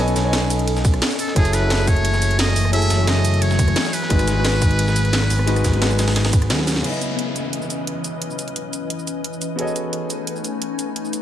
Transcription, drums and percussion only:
0.08 closed hi-hat, cabasa
0.16 snare, closed hi-hat, ride, cabasa
0.33 snare, closed hi-hat, ride
0.42 cross-stick
0.50 closed hi-hat, ride, cabasa
0.59 closed hi-hat
0.67 closed hi-hat, ride
0.76 snare, cabasa
0.85 kick, closed hi-hat, ride, cabasa
0.94 cross-stick, closed hi-hat
1.02 snare, closed hi-hat, ride
1.11 snare, cabasa
1.19 open hi-hat, ride, cabasa
1.28 snare
1.36 kick, closed hi-hat, ride
1.45 cross-stick, closed hi-hat, ride, cabasa
1.53 snare, closed hi-hat, ride, cabasa
1.70 snare, closed hi-hat, open hi-hat
1.79 cross-stick
1.88 kick, closed hi-hat, ride, cabasa
1.96 closed hi-hat
2.05 closed hi-hat, ride
2.14 snare, cabasa
2.22 closed hi-hat, ride, cabasa
2.31 closed hi-hat
2.39 snare, closed hi-hat, ride
2.48 cross-stick, snare
2.56 open hi-hat, ride, cabasa
2.65 cross-stick
2.73 closed hi-hat, ride
2.82 closed hi-hat, cabasa
2.90 snare, closed hi-hat, ride, cabasa
3.07 snare, closed hi-hat, ride
3.16 cross-stick
3.25 closed hi-hat, ride, cabasa
3.34 closed hi-hat
3.42 closed hi-hat, ride
3.51 snare, cabasa
3.59 kick, closed hi-hat, ride, cabasa
3.68 cross-stick, closed hi-hat
3.76 snare, closed hi-hat, ride
3.85 snare, cabasa
3.93 open hi-hat, ride, cabasa
4.02 snare
4.10 kick, closed hi-hat, ride
4.19 cross-stick, closed hi-hat, ride, cabasa
4.28 snare, closed hi-hat, ride, cabasa
4.45 snare, closed hi-hat, open hi-hat
4.53 cross-stick
4.62 kick, closed hi-hat, ride, cabasa
4.71 closed hi-hat
4.79 closed hi-hat, ride
4.88 snare, cabasa
4.96 closed hi-hat, ride, cabasa
5.05 closed hi-hat
5.13 snare, closed hi-hat, ride
5.22 cross-stick, snare
5.30 open hi-hat, ride, cabasa
5.39 cross-stick
5.47 closed hi-hat, ride
5.56 cross-stick, closed hi-hat, cabasa
5.64 kick, snare, closed hi-hat, ride, cabasa
5.73 closed hi-hat
5.82 snare, closed hi-hat, ride
5.91 cross-stick, cabasa
5.99 snare, closed hi-hat, open hi-hat, cabasa
6.08 snare, closed hi-hat, open hi-hat
6.16 snare, closed hi-hat, open hi-hat
6.25 snare, open hi-hat, cabasa
6.33 kick, closed hi-hat, ride, cabasa
6.42 cross-stick, closed hi-hat
6.50 snare, closed hi-hat, ride
6.59 snare
6.67 snare, open hi-hat, ride, cabasa
6.76 snare
6.84 closed hi-hat, crash
6.93 cabasa
7.02 closed hi-hat, cabasa
7.19 closed hi-hat
7.36 closed hi-hat, cabasa
7.53 closed hi-hat
7.62 cabasa
7.70 closed hi-hat, cabasa
7.87 closed hi-hat
8.04 closed hi-hat, cabasa
8.22 closed hi-hat
8.30 cabasa
8.39 closed hi-hat, cabasa
8.48 closed hi-hat
8.56 closed hi-hat
8.73 closed hi-hat, cabasa
8.90 closed hi-hat
8.99 cabasa
9.07 closed hi-hat, cabasa
9.24 closed hi-hat
9.33 cabasa
9.42 closed hi-hat, cabasa
9.59 closed hi-hat
9.68 cabasa
9.76 closed hi-hat, cabasa
9.93 closed hi-hat
10.10 closed hi-hat, cabasa
10.27 closed hi-hat
10.36 cabasa
10.45 closed hi-hat, cabasa
10.62 closed hi-hat
10.79 closed hi-hat, cabasa
10.96 closed hi-hat
11.05 cabasa
11.13 closed hi-hat, cabasa

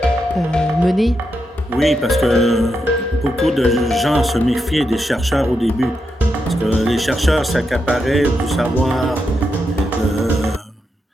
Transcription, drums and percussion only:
0.03 bombo low, cowbell, djembe slap, djembe bass
0.18 bombo rim
0.31 djembe slap, djembe tone
0.44 bombo rim, cowbell, djembe slap
0.56 djembe bass
0.69 bombo rim, djembe slap
0.81 bombo rim, cowbell, djembe tone
1.06 bombo low, djembe bass
1.20 bombo rim, djembe slap
1.32 bombo rim, cowbell, djembe tone
1.58 djembe slap, djembe bass
1.72 bombo rim, cowbell, djembe slap
1.84 djembe tone
1.98 djembe slap
2.09 bombo low, cowbell, djembe slap, djembe bass
2.23 bombo rim
2.36 djembe slap, djembe tone
2.49 bombo rim, cowbell, djembe slap
2.61 djembe bass
2.74 bombo rim, djembe slap
2.86 bombo rim, cowbell, djembe tone
3.12 bombo low, djembe bass
3.26 bombo rim, djembe slap
3.38 bombo rim, cowbell, djembe tone
3.65 djembe slap, djembe bass
3.77 bombo rim, cowbell, djembe slap
3.91 djembe tone
4.05 djembe slap
4.15 bombo low, cowbell, djembe bass
4.29 bombo rim
4.41 djembe slap, djembe tone
4.55 bombo rim, cowbell
4.67 djembe bass
4.81 bombo rim, djembe slap
4.92 bombo rim, cowbell, djembe tone
5.18 bombo low, djembe slap, djembe bass
5.32 bombo rim, djembe slap
5.44 cowbell, djembe tone
5.57 bombo rim
5.69 djembe slap, djembe bass
5.83 bombo rim, cowbell, djembe bass
5.95 bombo rim, djembe slap
6.09 djembe slap
6.21 bombo low, cowbell, djembe slap, djembe bass, low conga, shekere
6.34 bombo rim, djembe slap, shekere
6.46 djembe slap, djembe tone, high conga
6.60 bombo rim, cowbell, djembe slap
6.72 djembe slap, djembe bass, shekere
6.86 bombo rim, djembe slap
6.97 bombo rim, cowbell, djembe tone
7.12 djembe slap, shekere
7.23 bombo low, djembe slap, djembe bass, low conga
7.37 bombo rim, djembe slap, shekere
7.48 bombo rim, cowbell, high conga, djembe tone, shekere
7.75 djembe slap, djembe bass
7.88 bombo rim, cowbell, djembe slap, high conga, shekere
8.00 djembe slap, high conga, djembe tone
8.14 djembe slap, high conga, djembe bass
8.25 bombo low, cowbell, djembe slap, djembe bass, low conga, shekere
8.39 bombo rim, djembe tone, shekere
8.51 djembe slap, high conga, djembe tone
8.65 bombo rim, cowbell, djembe slap
8.76 djembe bass, shekere
8.90 bombo rim, djembe slap
9.01 bombo rim, cowbell, djembe tone
9.16 djembe slap, shekere
9.27 bombo low, djembe slap, djembe bass, low conga
9.41 bombo rim, djembe slap, djembe bass, shekere
9.52 bombo rim, cowbell, djembe slap, djembe tone, high conga, shekere
9.67 djembe tone
9.78 djembe slap, djembe bass
9.92 bombo rim, cowbell, djembe slap, high conga, shekere
10.04 djembe tone, high conga, djembe bass
10.17 djembe slap, high conga
10.29 bombo low, cowbell, djembe slap, djembe tone, djembe bass, low conga, shekere
10.43 bombo rim, shekere

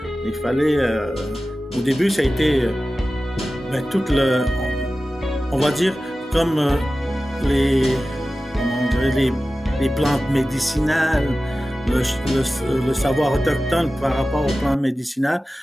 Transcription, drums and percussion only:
1.15 snare
1.33 snare
1.70 snare
1.89 snare
2.08 snare
2.24 kick, crash
2.62 ride
2.98 kick, ride
3.35 snare, ride
3.73 ride
4.10 kick, ride
4.47 kick, ride
4.85 ride
5.21 ride
5.58 snare, ride
5.95 ride
6.32 kick, ride
6.69 kick, ride
7.07 ride
7.43 kick, ride
7.80 snare, ride
8.17 ride
8.55 kick, ride
8.92 kick, ride
9.28 ride
9.65 kick, ride
10.02 snare, ride
10.39 ride
10.77 kick, ride
11.13 kick, ride
11.50 ride
11.87 kick, ride
12.23 snare, ride
12.61 ride
12.98 kick, ride
13.35 kick, ride
13.71 ride
14.08 ride
14.45 snare, ride

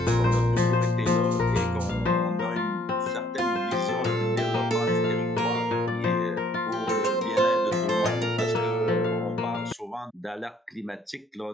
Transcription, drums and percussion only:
0.07 shaker
0.32 shaker
0.40 shaker
0.57 shaker
0.82 shaker
1.07 shaker
1.24 shaker
1.31 shaker
1.47 shaker
1.56 shaker
1.81 shaker

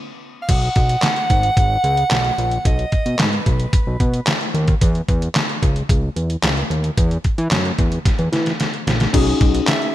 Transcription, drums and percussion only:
0.49 kick, closed hi-hat, crash
0.62 closed hi-hat
0.76 kick, closed hi-hat
0.89 closed hi-hat
1.02 snare, clap, closed hi-hat
1.16 closed hi-hat
1.30 kick, closed hi-hat
1.43 closed hi-hat
1.57 kick, closed hi-hat
1.84 closed hi-hat
1.97 closed hi-hat
2.11 snare, clap, closed hi-hat
2.25 closed hi-hat
2.38 closed hi-hat
2.51 closed hi-hat
2.65 kick, closed hi-hat
2.79 closed hi-hat
2.92 kick, closed hi-hat
3.06 closed hi-hat
3.19 snare, clap, closed hi-hat
3.33 closed hi-hat
3.46 kick, closed hi-hat
3.60 closed hi-hat
3.73 kick, closed hi-hat
4.00 kick, closed hi-hat
4.14 closed hi-hat
4.27 snare, clap, closed hi-hat
4.41 closed hi-hat
4.55 closed hi-hat
4.68 kick, closed hi-hat
4.81 kick, closed hi-hat
4.95 closed hi-hat
5.08 kick, closed hi-hat
5.22 closed hi-hat
5.35 snare, clap, closed hi-hat
5.49 closed hi-hat
5.63 kick, closed hi-hat
5.76 closed hi-hat
5.89 kick, closed hi-hat
6.16 closed hi-hat
6.30 closed hi-hat
6.43 snare, clap, closed hi-hat
6.57 closed hi-hat
6.71 closed hi-hat
6.84 closed hi-hat
6.98 kick, closed hi-hat
7.11 closed hi-hat
7.24 kick, closed hi-hat
7.38 closed hi-hat
7.51 snare, clap, closed hi-hat
7.65 closed hi-hat
7.79 kick, closed hi-hat
7.92 closed hi-hat
8.05 kick, snare, closed hi-hat
8.19 closed hi-hat
8.33 snare, closed hi-hat
8.46 snare, closed hi-hat
8.60 snare, closed hi-hat
8.74 closed hi-hat
8.87 snare, closed hi-hat
9.00 snare, closed hi-hat
9.14 kick, closed hi-hat, crash
9.27 closed hi-hat
9.41 kick, closed hi-hat
9.55 closed hi-hat
9.68 snare, clap, closed hi-hat
9.82 closed hi-hat

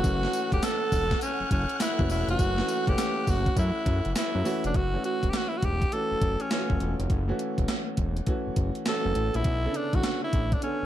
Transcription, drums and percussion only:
0.04 kick, closed hi-hat, tambourine
0.23 snare
0.33 closed hi-hat, tambourine
0.52 kick, closed hi-hat
0.62 snare, clap, closed hi-hat, tambourine
0.92 kick, open hi-hat, tambourine
1.11 kick, snare, closed hi-hat
1.21 closed hi-hat, tambourine
1.51 kick, closed hi-hat
1.69 closed hi-hat
1.80 snare, clap, closed hi-hat, tambourine
1.99 kick
2.10 open hi-hat, tambourine
2.29 closed hi-hat
2.39 kick, closed hi-hat, tambourine
2.58 snare
2.68 closed hi-hat, tambourine
2.87 kick, closed hi-hat
2.98 snare, clap, closed hi-hat, tambourine
3.27 kick, open hi-hat, tambourine
3.46 kick, closed hi-hat
3.57 kick, closed hi-hat, tambourine
3.86 kick, closed hi-hat
4.05 closed hi-hat
4.15 snare, clap, closed hi-hat, tambourine
4.45 open hi-hat, tambourine
4.64 closed hi-hat
4.74 kick, closed hi-hat
5.04 closed hi-hat
5.23 kick, closed hi-hat
5.33 snare, clap, closed hi-hat
5.62 kick, closed hi-hat
5.82 kick, closed hi-hat
5.92 closed hi-hat
6.21 kick, closed hi-hat
6.40 closed hi-hat
6.51 snare, clap, closed hi-hat
6.70 kick
6.80 closed hi-hat
7.00 closed hi-hat
7.10 kick, closed hi-hat
7.39 closed hi-hat
7.58 kick, closed hi-hat
7.68 snare, clap, closed hi-hat
7.97 kick, closed hi-hat
8.17 closed hi-hat
8.27 kick, closed hi-hat
8.56 kick, closed hi-hat
8.75 closed hi-hat
8.86 snare, clap, closed hi-hat
9.15 closed hi-hat
9.34 closed hi-hat
9.44 kick, closed hi-hat
9.74 closed hi-hat
9.93 kick, closed hi-hat
10.03 snare, clap, closed hi-hat
10.33 kick, closed hi-hat
10.52 kick, closed hi-hat
10.62 closed hi-hat

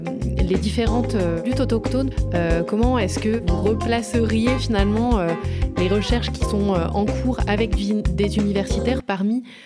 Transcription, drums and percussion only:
0.05 closed hi-hat
0.21 closed hi-hat
0.39 kick, closed hi-hat
0.55 snare
0.72 closed hi-hat
0.86 kick, closed hi-hat
1.05 closed hi-hat
1.19 closed hi-hat
1.37 closed hi-hat
1.52 closed hi-hat
1.70 closed hi-hat
1.86 snare
2.02 closed hi-hat
2.17 kick, closed hi-hat
2.35 closed hi-hat
2.50 kick, closed hi-hat
2.67 closed hi-hat
2.83 kick, closed hi-hat
3.01 closed hi-hat
3.17 snare
3.33 closed hi-hat
3.48 kick, closed hi-hat
3.66 closed hi-hat
3.81 closed hi-hat
3.98 closed hi-hat
4.13 closed hi-hat
4.31 closed hi-hat
4.47 snare
4.64 closed hi-hat
4.78 kick, closed hi-hat
4.96 snare, closed hi-hat
5.11 kick, closed hi-hat
5.28 closed hi-hat
5.44 closed hi-hat
5.62 kick, closed hi-hat
5.78 snare
5.94 closed hi-hat
6.09 kick, closed hi-hat
6.27 closed hi-hat
6.42 kick, closed hi-hat
6.59 closed hi-hat
6.75 closed hi-hat
6.92 closed hi-hat
7.08 snare
7.25 closed hi-hat
7.40 kick, closed hi-hat
7.57 snare, closed hi-hat
7.72 kick, closed hi-hat
7.90 closed hi-hat
8.05 kick, closed hi-hat
8.23 closed hi-hat
8.39 snare
8.55 closed hi-hat
8.70 kick, closed hi-hat
8.88 closed hi-hat

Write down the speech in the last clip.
les différentes luttes autochtones. comment est-ce que vous replaceriez finalement les recherches qui sont en cours avec des universitaires parmi